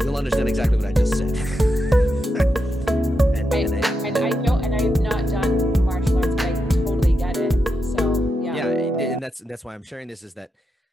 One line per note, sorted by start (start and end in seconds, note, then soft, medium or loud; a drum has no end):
0.00 0.28 F#1 medium
0.00 6.99 C#3 medium
0.00 1.90 F#3 medium
0.00 1.90 A3 medium
0.00 1.90 F#4 medium
0.00 cross-stick medium
0.00 shaker medium
0.17 shaker medium
0.32 0.61 F#1 loud
0.32 0.45 A3 medium
0.32 0.45 C#4 medium
0.32 0.45 F#4 medium
0.32 0.46 A4 medium
0.32 0.54 C#5 medium
0.32 cross-stick medium
0.32 closed hi-hat medium
0.32 shaker soft
0.48 shaker medium
0.64 1.08 G#1 loud
0.64 kick medium
0.64 shaker medium
0.80 shaker medium
0.96 1.09 A3 medium
0.96 1.09 C#4 medium
0.96 1.09 F#4 medium
0.96 1.09 A4 medium
0.96 1.07 B4 medium
0.96 kick loud
0.96 closed hi-hat medium
0.96 shaker medium
1.12 1.56 F#1 medium
1.12 cross-stick medium
1.12 shaker medium
1.28 shaker medium
1.44 shaker medium
1.60 1.89 F#1 loud
1.60 1.73 A3 medium
1.60 1.73 C#4 medium
1.60 1.73 F#4 medium
1.60 1.71 A4 medium
1.60 1.73 A4 medium
1.60 kick loud
1.60 closed hi-hat medium
1.60 shaker medium
1.76 shaker medium
1.92 2.21 C#2 loud
1.92 4.45 G#3 medium
1.92 6.99 B3 medium
1.92 4.45 E4 medium
1.92 2.14 B4 loud
1.92 kick loud
1.92 shaker medium
2.08 shaker soft
2.24 2.37 B3 medium
2.24 2.37 C#4 medium
2.24 2.37 E4 medium
2.24 2.37 G#4 medium
2.24 closed hi-hat medium
2.24 shaker medium
2.40 2.84 B1 medium
2.40 2.62 C#5 medium
2.40 kick medium
2.40 shaker medium
2.56 cross-stick medium
2.56 shaker medium
2.72 shaker soft
2.87 3.17 D2 loud
2.87 3.00 B3 medium
2.87 3.00 C#4 medium
2.87 3.01 E4 medium
2.87 3.01 G#4 medium
2.87 3.10 E5 medium
2.87 cross-stick medium
2.87 closed hi-hat medium
2.87 shaker soft
3.04 shaker medium
3.19 3.63 C#2 loud
3.19 3.31 C#5 medium
3.19 kick medium
3.19 shaker medium
3.36 shaker soft
3.51 3.64 B3 medium
3.51 3.64 C#4 medium
3.51 3.64 E4 medium
3.51 3.65 G#4 medium
3.51 3.62 B4 medium
3.51 closed hi-hat medium
3.51 shaker soft
3.67 3.82 C#2 medium
3.67 shaker medium
3.83 cross-stick medium
3.83 clap medium
3.83 shaker medium
4.00 shaker medium
4.15 4.28 B3 medium
4.15 4.28 C#4 medium
4.15 4.28 E4 medium
4.15 4.28 G#4 medium
4.15 4.26 C#5 medium
4.15 cross-stick medium
4.15 closed hi-hat medium
4.15 shaker medium
4.31 cross-stick medium
4.31 shaker medium
4.47 4.91 A1 loud
4.47 7.00 A3 medium
4.47 7.00 E4 medium
4.47 kick loud
4.47 shaker medium
4.63 shaker soft
4.79 4.92 B3 medium
4.79 4.92 C#4 medium
4.79 4.92 E4 medium
4.79 4.92 A4 loud
4.79 closed hi-hat medium
4.79 shaker medium
4.95 5.39 A1 medium
4.95 kick medium
4.95 shaker medium
5.11 cross-stick medium
5.11 shaker medium
5.27 shaker medium
5.43 5.72 A1 medium
5.43 5.56 B3 medium
5.43 5.56 C#4 medium
5.43 5.56 E4 medium
5.43 5.56 A4 loud
5.43 cross-stick medium
5.43 closed hi-hat medium
5.43 shaker soft
5.59 shaker medium
5.75 6.19 B1 loud
5.75 kick loud
5.75 shaker medium
5.91 shaker medium
6.07 6.19 B3 medium
6.07 6.20 C#4 medium
6.07 6.20 E4 medium
6.07 6.20 A4 loud
6.07 kick loud
6.07 closed hi-hat medium
6.07 shaker soft
6.23 6.67 A1 medium
6.23 cross-stick medium
6.23 shaker medium
6.39 clap medium
6.39 shaker medium
6.55 shaker medium
6.70 7.00 A1 loud
6.70 6.83 B3 medium
6.70 6.83 C#4 medium
6.70 6.84 E4 medium
6.70 6.84 A4 loud
6.70 kick loud
6.70 closed hi-hat medium
6.70 shaker medium
6.87 shaker medium
7.02 7.32 E1 loud
7.02 9.19 E3 medium
7.02 9.19 G#3 medium
7.02 9.19 B3 medium
7.02 9.19 F#4 medium
7.02 kick loud
7.02 shaker medium
7.19 shaker medium
7.34 7.47 B3 medium
7.34 7.47 E4 medium
7.34 7.47 F#4 medium
7.34 7.48 G#4 loud
7.34 closed hi-hat medium
7.34 shaker medium
7.51 7.94 E1 medium
7.51 kick medium
7.51 shaker medium
7.66 cross-stick medium
7.66 shaker medium
7.83 shaker medium
7.98 8.27 G#1 loud
7.98 8.11 B3 medium
7.98 8.11 E4 medium
7.98 8.11 F#4 medium
7.98 8.12 G#4 loud
7.98 cross-stick loud
7.98 closed hi-hat medium
7.98 shaker soft
8.15 shaker medium
8.62 8.75 B3 medium
8.62 8.75 E4 medium
8.62 8.75 F#4 medium
8.62 8.75 B4 loud
8.62 8.92 D5 medium
8.94 9.09 E5 medium
9.10 9.19 F#5 medium